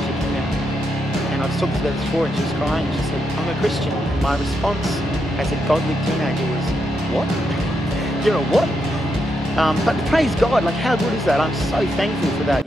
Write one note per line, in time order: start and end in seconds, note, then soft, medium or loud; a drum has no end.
0.00 0.48 E1 loud
0.00 0.20 C#2 loud
0.00 0.49 C#2 medium
0.00 0.20 G#2 loud
0.00 0.49 G#2 medium
0.00 0.21 C#3 loud
0.00 0.52 C#3 loud
0.20 0.51 C#2 loud
0.20 0.51 G#2 medium
0.20 0.52 C#3 loud
0.20 kick medium
0.20 ride medium
0.51 1.10 C#1 loud
0.51 0.82 C#2 medium
0.51 0.82 G#2 loud
0.51 0.84 C#3 medium
0.51 kick medium
0.51 ride loud
0.82 1.14 C#2 loud
0.82 1.13 G#2 loud
0.82 1.15 C#3 loud
0.82 ride medium
1.13 1.71 C#1 loud
1.13 1.44 C#2 loud
1.13 1.44 G#2 loud
1.13 1.45 C#3 loud
1.13 snare loud
1.13 ride loud
1.44 1.74 C#2 medium
1.44 1.74 G#2 medium
1.44 1.76 C#3 loud
1.44 ride medium
1.74 2.03 C#1 loud
1.74 2.05 C#2 loud
1.74 2.05 G#2 loud
1.74 2.06 C#3 loud
1.74 kick loud
1.74 ride loud
2.05 2.34 C#1 loud
2.05 2.35 C#2 loud
2.05 2.35 G#2 loud
2.05 2.36 C#3 medium
2.05 ride medium
2.35 2.94 E1 medium
2.35 2.67 C#2 medium
2.35 2.67 G#2 loud
2.35 2.68 C#3 loud
2.35 snare loud
2.35 ride loud
2.67 2.97 C#2 medium
2.67 2.97 G#2 medium
2.67 2.99 C#3 loud
2.67 kick medium
2.67 ride medium
2.97 3.56 C#1 loud
2.97 3.29 C#2 medium
2.97 3.29 G#2 medium
2.97 3.30 C#3 medium
2.97 kick medium
2.97 ride loud
3.29 3.60 C#2 medium
3.29 3.59 G#2 loud
3.29 3.61 C#3 loud
3.29 ride medium
3.60 4.18 E1 loud
3.60 3.91 C#2 medium
3.60 3.91 G#2 medium
3.60 3.93 C#3 loud
3.60 snare medium
3.75 high tom medium
3.91 4.22 C#2 medium
3.91 4.22 G#2 medium
3.91 4.24 C#3 loud
3.91 mid tom loud
4.06 floor tom loud
4.21 4.50 C#1 loud
4.21 4.53 C#2 loud
4.21 4.53 G#2 loud
4.21 4.54 C#3 loud
4.21 kick loud
4.21 crash loud
4.53 4.81 C#1 loud
4.53 4.83 C#2 medium
4.53 4.83 G#2 loud
4.53 4.84 C#3 loud
4.53 ride medium
4.83 5.41 E1 loud
4.83 5.14 C#2 medium
4.83 5.13 G#2 loud
4.83 5.15 C#3 loud
4.83 snare loud
4.83 ride loud
5.14 5.46 C#2 medium
5.14 5.46 G#2 medium
5.14 5.47 C#3 medium
5.14 kick loud
5.14 ride medium
5.44 6.02 C#1 loud
5.44 5.76 C#2 medium
5.44 5.75 G#2 medium
5.44 5.77 C#3 medium
5.44 kick medium
5.44 ride loud
5.62 snare soft
5.75 6.06 C#2 loud
5.75 6.06 G#2 loud
5.75 6.08 C#3 loud
5.75 ride medium
6.06 6.64 C#1 loud
6.06 6.36 C#2 medium
6.06 6.36 G#2 medium
6.06 6.38 C#3 loud
6.06 snare loud
6.06 ride loud
6.36 6.66 C#2 medium
6.36 6.66 G#2 medium
6.36 6.68 C#3 loud
6.36 ride medium
6.67 6.96 C#1 loud
6.67 6.98 C#2 loud
6.67 6.98 G#2 loud
6.67 6.99 C#3 loud
6.67 kick loud
6.67 ride loud
6.98 7.27 C#1 loud
6.98 7.30 C#2 medium
6.98 7.29 G#2 loud
6.98 7.31 C#3 medium
6.98 ride medium
7.28 7.86 E1 medium
7.28 7.60 C#2 medium
7.28 7.60 G#2 loud
7.28 7.61 C#3 loud
7.28 snare loud
7.28 ride loud
7.60 7.91 C#2 medium
7.60 7.91 G#2 medium
7.60 7.92 C#3 loud
7.60 kick medium
7.60 ride medium
7.91 8.49 C#1 medium
7.91 8.22 C#2 medium
7.91 8.22 G#2 medium
7.91 8.23 C#3 medium
7.91 kick loud
7.91 ride loud
8.22 8.52 C#2 medium
8.22 8.52 G#2 loud
8.22 8.54 C#3 medium
8.22 ride medium
8.52 9.10 E1 medium
8.52 8.83 C#2 medium
8.52 8.83 G#2 medium
8.52 8.84 C#3 loud
8.52 snare loud
8.52 ride loud
8.84 9.15 C#2 medium
8.84 9.15 G#2 loud
8.84 9.16 C#3 loud
8.84 ride medium
9.14 9.43 C#1 loud
9.14 9.45 C#2 loud
9.14 9.45 G#2 loud
9.14 9.46 C#3 loud
9.14 kick loud
9.14 ride loud
9.44 9.73 C#1 loud
9.44 9.76 C#2 medium
9.44 9.75 G#2 loud
9.44 9.77 C#3 loud
9.44 ride medium
9.74 10.33 E1 medium
9.74 10.07 C#2 loud
9.74 10.07 G#2 loud
9.74 10.08 C#3 loud
9.74 snare loud
9.74 ride loud
10.06 10.37 C#2 medium
10.06 10.37 G#2 loud
10.06 10.39 C#3 loud
10.06 kick medium
10.06 ride medium
10.37 10.95 C#1 loud
10.37 10.68 C#2 medium
10.37 10.68 G#2 medium
10.37 10.70 C#3 medium
10.37 kick medium
10.37 ride loud
10.68 10.99 C#2 medium
10.68 10.99 G#2 loud
10.68 11.00 C#3 loud
10.68 ride medium
10.98 11.56 C#1 medium
10.98 11.29 C#2 medium
10.98 11.30 G#2 medium
10.98 11.31 C#3 loud
10.98 snare loud
10.98 ride loud
11.29 11.59 C#2 medium
11.29 11.60 G#2 loud
11.29 11.60 C#3 loud
11.29 ride medium
11.60 11.89 C#1 loud
11.60 11.90 C#2 loud
11.60 11.90 G#2 loud
11.60 11.91 C#3 loud
11.60 kick loud
11.60 ride loud
11.91 12.20 C#1 medium
11.91 12.21 C#2 medium
11.91 12.22 G#2 medium
11.91 12.22 C#3 loud
11.91 ride medium
12.22 12.62 E1 loud
12.22 12.52 C#2 loud
12.22 12.53 G#2 loud
12.22 12.53 C#3 loud
12.22 snare loud
12.22 ride loud
12.53 12.62 C#2 loud
12.53 12.62 G#2 loud
12.53 12.62 C#3 loud
12.53 kick loud
12.53 ride medium